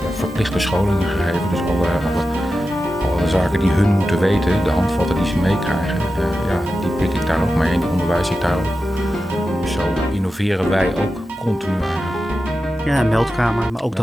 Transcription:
Already playing: G1 G4 C5
0.02 C4 C5 C6, high conga, low timbale
0.19 A#1 D4 D5 D6, high conga, low timbale
0.35 C2, low conga, low timbale
0.51 D#4 D#5 D#6, low conga, low timbale
0.68 A#2 D#3 G3, high conga, low agogo
0.84 A#2 D#3 G3 G4 A#4, high conga
1.01 G3 G4 A#4, high conga, low timbale, low agogo
1.18 F2 F3 F4 F5, high conga
1.34 C3 G#3 G#4 C5, high conga, low conga, low agogo
1.51 F3 G3 G#3 C4 G4 C5, high conga, low conga
1.67 C2, high conga, low timbale, low agogo
1.84 D#3 C4 D#4 D#5, high conga, low agogo
2.00 D#3 G3 A#3 D#4 D#5, high conga
2.17 high conga, low agogo
2.34 G3 C4 G4 A#4, high conga, low timbale, low agogo
2.51 G1 D3 A#3 D4 D5, high conga
2.67 F3 D4, high conga, low agogo
2.84 A#1 F3 F4 G4, high conga, low agogo
3.01 C2, high conga, low timbale, low agogo
3.17 D#3 D#4 D#5, high conga
3.34 A#2 D#3 G3, high conga, low agogo
3.50 A#2 D#3 G3 G4 A#4, high conga
3.67 G3 G4 A#4, high conga, low timbale, low agogo
3.84 F2 F3 F4 F5, high conga
4.00 C3 G#3 G#4 C5, high conga, low conga, low agogo
4.17 F3 G3 G#3 C4 G4 C5, high conga
4.33 C2, high conga, low timbale, low agogo
4.50 D#3 C4 D#4 D#5, high conga, low agogo
4.67 D#3 G3 A#3 D#4 D#5, high conga
4.83 low agogo
4.99 G3 C4 G4 A#4, high conga, low timbale, low agogo
5.11 high conga
5.16 G1 D3 A#3 D4 D5
5.22 high conga
5.33 F3 D4, high conga, low agogo
5.45 A#1, low conga
5.50 F3 F4 G4, low agogo
5.56 low conga
5.66 C2, low conga, low timbale, low agogo
5.78 low conga
5.83 D#3 D#4 D#5
5.88 low conga
5.99 A#2 D#3 G3, high conga, low agogo
6.16 A#2 D#3 G3 G4 A#4, high conga
6.32 G3 G4 A#4, high conga, low timbale, low agogo
6.49 F2 F3 F4 F5, high conga
6.66 C3 G#3 G#4 C5, high conga, low conga, low agogo
6.83 F3 G3 G#3 C4 G4 C5, high conga
6.98 C2, high conga, low timbale, low agogo
7.15 D#3 D#4 D#5, high conga, low agogo
7.32 D#3 G3 A#3 D#4 D#5, high conga
7.49 low agogo
7.65 G3 C4 G4 A#4, high conga, low timbale, low agogo
7.82 G1 D3 A#3 D4 D5, high conga
7.98 F3 D4, high conga, low agogo
8.15 A#1 F3 F4 G4, high conga, low agogo
8.31 C2, high conga, low timbale, low agogo
8.47 D#3 D#4 D#5, high conga
8.64 A#2 D#3 G3, high conga, low agogo
8.81 A#2 D#3 G3 G4 A#4, high conga
8.97 G3 G4 A#4, high conga, low timbale, low agogo
9.13 F2 F3 F4 F5, high conga
9.30 C3 G#3 G#4 C5, high conga, low conga, low agogo
9.46 F3 G3 G#3 C4 G4 C5, high conga, low conga
9.63 C2, high conga, low timbale, low agogo
9.79 D#3 C4 D#4 D#5, low agogo
9.96 C2 G3 A#3 C4 D#4 G4, high conga, high timbale
10.62 G1 F3 G3 C4 D4 F4 G4, high conga, high timbale
10.79 G1 F3 G3 C4 D4 F4 G4, high conga, high timbale
10.96 G1 F3 G3 C4 D4 F4 G4, high conga, high timbale
11.30 high conga, low agogo
11.46 G3 G4 G5, high conga
11.63 D#4, high conga, low timbale, low agogo
11.79 F2 C4 G4 C5 C6, high conga
11.96 F4, high conga, low conga, low agogo
12.14 G#3 G#4 G#5, high conga
12.29 C2, high conga, low timbale, low agogo
12.46 D#3 D#4 D#5, low agogo
12.63 D#3 D#4 D#5, high conga
12.79 A#3 A#4 A#5, high conga, low agogo
12.96 D#3 D#4 D#5, high conga, low timbale, low agogo
13.13 G1 G4, high conga
13.29 F3 F4 F5, low agogo
13.45 A#1 G3 G4 G5, high conga, low agogo
13.62 C2, high conga, low timbale, low agogo

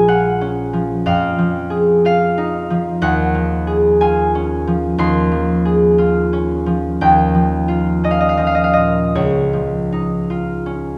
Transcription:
Already playing: A#1 F3 C#4 G#4 C5 C#5 G#5
0.08 F4 F#5
0.41 C#4
0.73 F3
1.06 F2 F5
1.38 F3
1.70 G#4
2.05 F4 F5
2.38 D#4
2.70 F3
3.02 D#2 F#5
3.35 F3
3.67 G#4
4.01 F4 G#5
4.35 C#4
4.67 F3
4.98 D#2 C6
5.32 F3
5.65 G#4
5.98 F4
6.33 C#4
6.66 F3
7.01 D#2 G5
7.35 F3
7.68 F4
8.04 C#4 D#5
8.11 F5
8.21 D#5
8.29 F5
8.38 F3 D#5
8.47 F5
8.55 D#5
8.64 F5
8.74 A#2 D#5
9.15 C#2 C#5
9.53 F3
9.92 D#4
10.30 F4
10.66 C#4

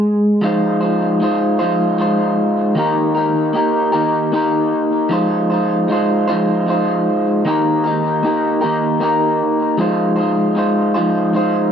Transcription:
Already playing: G#3
0.41 F3 G#3 D#4 F4
0.46 C5
0.81 D#4 F4 C5
1.20 G#3 D#4 F4 C5
1.59 F3 G#3 D#4 F4 C5
1.98 G#3 D#4 F4 C5
2.75 D#3 A#3 D#4 G4 A#4
3.15 D#4 G4 A#4
3.53 A#3 D#4 G4 A#4
3.92 D#3 A#3 D#4 G4 A#4
4.32 A#3 D#4 G4 A#4
5.09 F3 G#3 D#4 F4 C5
5.50 D#4 F4 C5
5.88 G#3 D#4 F4 C5
6.28 F3 G#3 D#4 F4 C5
6.67 G#3 D#4 F4 C5
7.45 D#3 A#3 D#4 G4 A#4
7.84 D#4 G4 A#4
8.23 A#3 D#4 G4 A#4
8.61 D#3 A#3 D#4 G4 A#4
9.00 A#3 D#4 G4 A#4
9.78 F3 G#3 D#4 F4 C5
10.16 D#4 F4 C5
10.55 G#3 D#4 F4 C5
10.94 F3 G#3 D#4 F4 C5
11.33 G#3 D#4 F4 C5

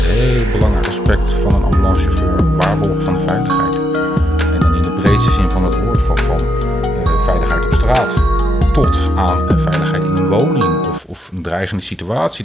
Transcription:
Already playing: F#1 F#3 A#3 F4 G#4 A#4 F5, noise sweep
0.17 closed hi-hat
0.39 closed hi-hat
0.61 F#1, kick, closed hi-hat
0.84 clap, closed hi-hat
1.06 F#1, kick, closed hi-hat
1.28 closed hi-hat
1.50 F#1, kick, closed hi-hat
1.72 D#2 F#3 C#4 D#4 A#4 C#5 F#5 D#6, kick, closed hi-hat, impact
1.95 D#4, closed hi-hat
2.17 D#5, closed hi-hat
2.39 D#3, kick, closed hi-hat
2.61 C#4, clap, closed hi-hat
2.84 closed hi-hat
3.06 C#4, closed hi-hat
3.28 F#5, closed hi-hat
3.50 C#4 D#5 C#6, closed hi-hat
3.73 D#4, closed hi-hat
3.94 D#5 F6, closed hi-hat
4.17 D#2, kick, closed hi-hat
4.39 C#4, clap, closed hi-hat
4.61 D#2 D#6, kick, closed hi-hat
4.84 C#4, closed hi-hat
5.06 A#2 F#5 C#6, kick, closed hi-hat
5.28 G#1 B2 B3 F#4 G#4 A#4 A#5 D#6, kick, closed hi-hat
5.50 B3, closed hi-hat
5.72 G#4, closed hi-hat
5.95 G#1, kick, closed hi-hat
6.17 A#3, clap, closed hi-hat
6.39 closed hi-hat
6.61 A#3, closed hi-hat
6.83 F#5, closed hi-hat
7.06 F#1 F#3 G#3 F4 G#4 F5 C#6, closed hi-hat
7.28 A#3, closed hi-hat
7.50 A#4 F6, closed hi-hat
7.72 F#1, kick, cross-stick, closed hi-hat
7.94 G#3, clap, closed hi-hat
8.17 F#1 C#6, kick, closed hi-hat
8.39 G#3, closed hi-hat
8.61 F#1 F5, kick, closed hi-hat
8.83 D#2 C#4 D#4 F#4 D#5 C#6 D#6, kick, closed hi-hat
9.06 D#4, closed hi-hat
9.28 D#5, closed hi-hat
9.50 D#3, kick, closed hi-hat
9.73 C#4, clap, closed hi-hat
9.95 closed hi-hat
10.17 C#4, closed hi-hat
10.39 F#5, closed hi-hat
10.61 C#4 C#6 D#6, closed hi-hat
10.84 D#4, closed hi-hat

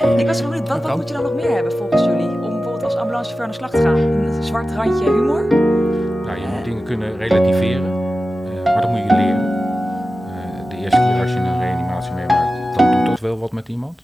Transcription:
0.03 A#2 C#5
1.18 B4
1.43 A#4
1.92 F3 A#3 C#4 D#5
2.83 C#5
3.74 D#2 A#4
4.86 F#4
5.07 G#4
5.51 F#3 A#3 D#4 A#4
7.31 F#2 C#5
8.66 F5
9.10 G#3 A#3 C#4 F#5
10.93 B2 F#5
12.30 G#5
12.79 F#3 B3 D#4 F#5

